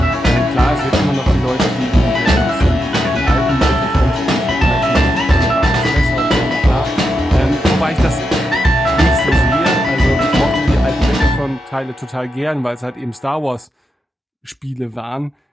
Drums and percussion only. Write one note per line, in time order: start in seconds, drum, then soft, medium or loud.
0.12 ride medium
0.25 kick medium
0.25 snare loud
0.25 ride medium
0.46 ride medium
0.59 kick loud
0.59 snare soft
0.59 ride medium
0.80 ride medium
0.93 snare loud
0.93 ride medium
1.14 ride medium
1.26 kick loud
1.26 snare soft
1.26 ride medium
1.47 ride medium
1.60 snare loud
1.60 ride medium
1.80 ride medium
1.94 kick loud
1.94 ride medium
2.14 ride medium
2.27 snare loud
2.27 ride medium
2.48 ride medium
2.61 kick loud
2.61 ride medium
2.81 ride medium
2.94 snare loud
2.94 ride medium
3.15 ride medium
3.27 kick loud
3.27 ride medium
3.48 ride medium
3.61 snare loud
3.61 ride medium
3.82 ride medium
3.94 kick loud
3.94 ride medium
4.15 ride medium
4.28 snare loud
4.28 ride medium
4.48 ride medium
4.61 kick loud
4.61 ride medium
4.82 ride medium
4.95 snare loud
4.95 ride medium
5.16 ride medium
5.29 kick loud
5.29 snare medium
5.40 snare medium
5.63 kick medium
5.63 snare medium
5.74 snare loud
5.85 snare medium
5.96 kick loud
5.96 ride medium
6.17 ride medium
6.31 snare loud
6.31 ride medium
6.51 ride medium
6.64 kick loud
6.64 ride medium
6.84 ride medium
6.98 snare loud
6.98 ride medium
7.18 ride medium
7.31 kick loud
7.31 ride medium
7.52 ride medium
7.65 snare loud
7.65 ride medium
7.85 ride medium
7.98 kick loud
7.98 snare soft
7.98 ride medium
8.19 ride medium
8.31 snare loud
8.31 ride medium
8.52 ride medium
8.65 kick loud
8.65 ride medium
8.86 snare soft
8.86 ride medium
8.99 snare loud
8.99 ride medium
9.19 ride medium
9.32 kick loud
9.32 snare soft
9.32 ride medium
9.53 ride medium
9.66 snare loud
9.66 ride medium
9.86 ride medium
10.00 kick loud
10.00 snare soft
10.00 ride medium
10.20 snare soft
10.20 ride medium
10.34 snare loud
10.34 ride medium
10.55 ride medium
10.68 kick loud
10.68 ride medium
10.88 ride medium
11.01 kick medium
11.01 snare medium
11.13 snare medium
11.22 kick loud
11.22 crash medium